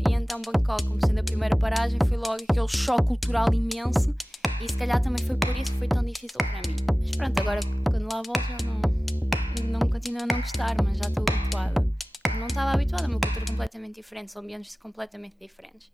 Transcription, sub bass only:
X:1
M:4/4
L:1/16
Q:"Swing 16ths" 1/4=123
K:C
V:1 name="Sub bass" clef=bass
D,, z4 z C,,2 D,,3 C,,4- C,, | D,, z4 z C,, z3 A,,, A,,, z3 D,, | D,, z4 z C,,2 D,,3 C,,4- C,, | D,, z4 z C,,2 D,,3 C,,4- C,, |
D,, z4 z C,,2 D,,3 C,,4- C,, | D,, z4 z C,,2 D,,3 C,,4 A,,, | D,, z4 z C,,2 D,,3 C,,4- C,, |]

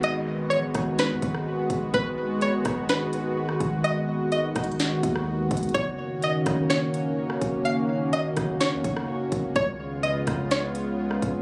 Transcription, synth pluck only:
X:1
M:4/4
L:1/8
Q:1/4=126
K:G#dor
V:1 name="Synth pluck"
d2 c2 B4 | B2 c2 B4 | d2 d2 z4 | c2 d2 c4 |
e2 d2 c4 | c2 d2 c4 |]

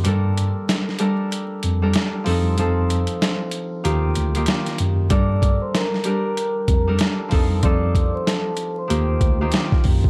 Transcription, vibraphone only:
X:1
M:4/4
L:1/16
Q:"Swing 16ths" 1/4=95
K:Gm
V:1 name="Vibraphone"
z16 | z16 | [dd']3 [cc'] [Bb]3 [Bb]4- [Bb] z4 | [dd']3 [cc'] [Aa]3 [cc']4- [cc'] z4 |]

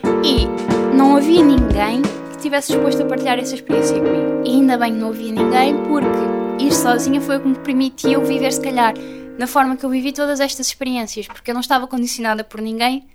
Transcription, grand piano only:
X:1
M:4/4
L:1/8
Q:"Swing 16ths" 1/4=90
K:Cm
V:1 name="Grand piano"
[G,B,F=A]2 [G,B,FA]2 [_F,_DE_c]3 z | [E,CDB]2 z [E,CDB] [E,CDB]4 | [G,B,F=A]2 [G,B,FA]2 [_F,_DE_c]3 z | [E,CDB]8 |]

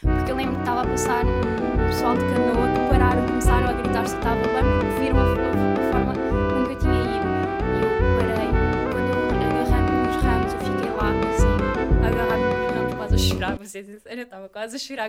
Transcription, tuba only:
X:1
M:9/8
L:1/8
Q:3/8=106
K:none
V:1 name="Tuba" clef=bass
B,,,2 ^F,,2 B,,,2 F,,3 | B,,,2 ^F,,2 B,,,2 F,,3 | C,,2 G,,2 C,,2 G,,3 | C,,2 G,,2 C,,2 G,,3 |
B,,,2 ^F,,2 B,,,2 F,,3 | B,,,2 ^F,,2 B,,,2 F,,3 | C,,2 G,,2 C,,2 G,,3 | B,,,2 ^F,,2 B,,,2 F,,3 |]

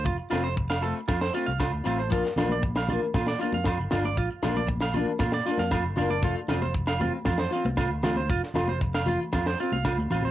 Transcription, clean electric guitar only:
X:1
M:4/4
L:1/16
Q:1/4=116
K:Bb
V:1 name="Clean electric guitar"
F z F c z f A z F c F f F z F c | F z F d z f F z F d F f F z F d | F z F d z f F z F d F f F z F d | F z F c z f F z F c F z F z F c |
F z F c z f F z F c F f F z F c |]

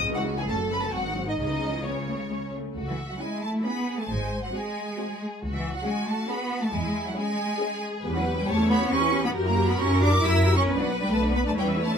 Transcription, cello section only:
X:1
M:3/4
L:1/16
Q:1/4=135
K:C#m
V:1 name="Cello section" clef=bass
C,,4 F,,4 G,,4 | C,8- C,2 z2 | z E,2 F, G,2 A,2 B,3 A, | G,3 F, G,6 z2 |
z E,2 F, G,2 A,2 B,3 A, | G,3 F, G,6 z2 | [K:Bm] z F,2 G, A,2 B,2 C3 B, | z ^A,2 B, C2 D2 E3 C |
z F,2 G, A,2 B, A, G,2 A,2 |]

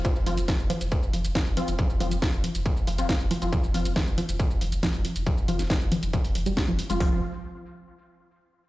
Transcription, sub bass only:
X:1
M:4/4
L:1/16
Q:1/4=138
K:Cphr
V:1 name="Sub bass" clef=bass
z F,,, F,,, F,,, z F,,, z F,,, z F,,, F,,, F,,, z F,,, z F,,, | z F,,, F,,, F,,, z F,,, z F,,, z F,,, F,,, F,,, z F,,, z F,,, | z F,,, F,,, F,,, z F,,, z F,,, z F,,, F,,, F,,, z F,,, z F,,, | z F,,, F,,, F,,, z F,,, z F,,, z F,,, F,,, F,,, z F,,, z F,,, |
F,,,2 z12 z2 |]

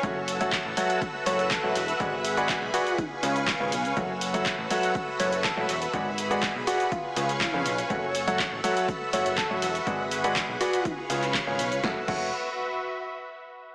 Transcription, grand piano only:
X:1
M:4/4
L:1/16
Q:1/4=122
K:F#m
V:1 name="Grand piano"
[F,FAcef] z2 [F,FAcef]2 z [F,FAcef]2 z2 [F,FAcef] z2 [F,FAcef] z2 | [G,FGBdf] z2 [G,FGBdf]2 z [FGBdf]2 z2 [C,^EGBc^e] z2 [C,EGBce] z2 | [F,FAcef] z2 [F,FAcef]2 z [F,FAcef]2 z2 [F,FAcef] z2 [F,FAcef] z2 | [G,FGBdf] z2 [G,FGBdf]2 z [FGBdf]2 z2 [C,^EGBc^e] z2 [C,EGBce] z2 |
[F,FAcef] z2 [F,FAcef]2 z [F,FAcef]2 z2 [F,FAcef] z2 [F,FAcef] z2 | [G,FGBdf] z2 [G,FGBdf]2 z [FGBdf]2 z2 [C,^EGBc^e] z2 [C,EGBce] z2 | [FAcef] z [FAcef]2 z12 |]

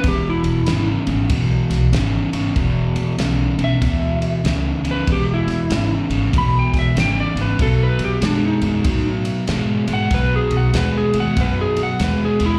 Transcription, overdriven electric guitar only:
X:1
M:4/4
L:1/8
Q:"Swing" 1/4=95
K:E
V:1 name="Overdriven electric guitar" clef=bass
[E,,B,,]2 [E,,C,] [E,,C,] [E,,B,,]2 [E,,C,] [E,,C,] | [E,,B,,]2 [E,,C,] [E,,C,] [E,,B,,]2 [E,,C,] [E,,C,] | [E,,B,,]2 [E,,C,] [E,,C,] [E,,B,,]2 [E,,C,] [E,,C,] | [B,,F,]2 [B,,G,] [B,,G,] [B,,F,]2 [B,,G,] [B,,G,] |
[B,,F,]2 [B,,G,] [B,,G,] [B,,F,]2 [B,,G,] [B,,G,] |]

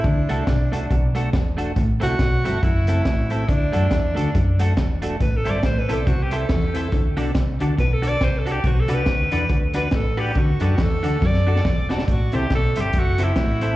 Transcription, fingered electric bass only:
X:1
M:4/4
L:1/8
Q:"Swing" 1/4=140
K:Ador
V:1 name="Fingered electric bass" clef=bass
D,, C,, B,,, C,, B,,,2 E,,,2 | A,,, C,, B,,, G,,, F,,,2 A,,,2 | D,, F,, E,, D,, F,,2 E,,,2 | A,,, G,,, A,,, B,,, C,,2 E,,2 |
D,, B,,, C,, D,, B,,,2 C,,2 | B,,, C,, D,, E,, D,,2 A,,,2 | D,, F,, E,, D,, F,,2 E,,,2 | A,,, C,, B,,, G,,, F,,,2 A,,,2 |]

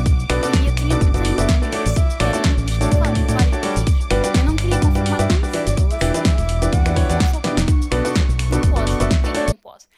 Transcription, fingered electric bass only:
X:1
M:4/4
L:1/16
Q:"Swing 16ths" 1/4=126
K:Bm
V:1 name="Fingered electric bass" clef=bass
B,,, z B,,, z2 B,,,2 z F,,,2 z F,,, z3 A,,, | z2 A,,, z2 A,,,2 z A,,2 z A,, z3 A,,, | z2 G,,, z2 G,,,2 z G,,2 z G,, z3 G,,, | z2 E,,, z2 E,,,2 z E,,2 z E,, z3 E,,, |
z2 B,,, z2 B,,,2 z F,,,2 z F,,, z3 A,,, |]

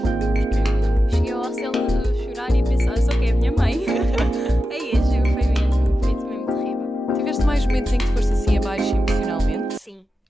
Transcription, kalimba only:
X:1
M:4/4
L:1/16
Q:1/4=98
K:Fdor
V:1 name="Kalimba"
F A F z A B F A F z A B F A F z | B d F B F z B d F B F z B d G c | G z c d G c G z8 z | F z A c F A F z A c F A F z A c |]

